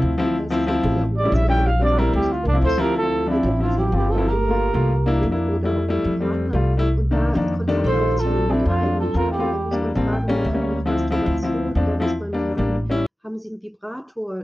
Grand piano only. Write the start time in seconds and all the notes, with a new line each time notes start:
Already playing: F3 C4 E4
0.18 F3 C4 E4
0.50 F3 C4 E4
0.67 F3 C4 E4
1.23 G3 C#4 E4
1.48 G3 C#4 E4
1.81 G3 C4 D4
1.97 G3 C4 E4
2.53 F3 C4 E4
2.77 F3 C4 E4
3.02 F3 C4 E4
3.26 F3 C4 D4
3.59 F3 C4 E4
3.92 F3 C4 F4
4.16 F3 C4 E4
4.49 A3 A#3 F4
4.73 A3 A#3 F4
5.06 A#3 D4 E4
5.31 A#3 D4 E4
5.64 G3 A3 E4
5.88 G3 A3 E4
6.20 G3 A3 C4
6.53 G3 A3 F4
6.77 G3 A3 E4
7.11 D#3 A#3 D4
7.35 D#3 A#3 D4
7.68 D#3 G3 A3 D4
7.92 D#3 G3 A3 F4
8.25 A3 C4 D4
8.49 A3 C4 D4
8.82 A3 C4 D4
9.14 A3 C4 F4
9.38 A3 C4 F4
9.71 G3 A#3 D4
9.95 G3 A#3 C4 A5
10.13 G5
10.28 G3 A#3 C#4
10.46 E5
10.53 G3 A#3 C#4
10.62 C#5
10.86 F3 C4 E4
11.10 F3 C4 E4
11.43 F3 C4 E4
11.75 F3 C4 D4
12.00 F3 C4 E4
12.33 G3 A#3 D4
12.57 G3 A#3 D4
12.90 G3 C#4 E4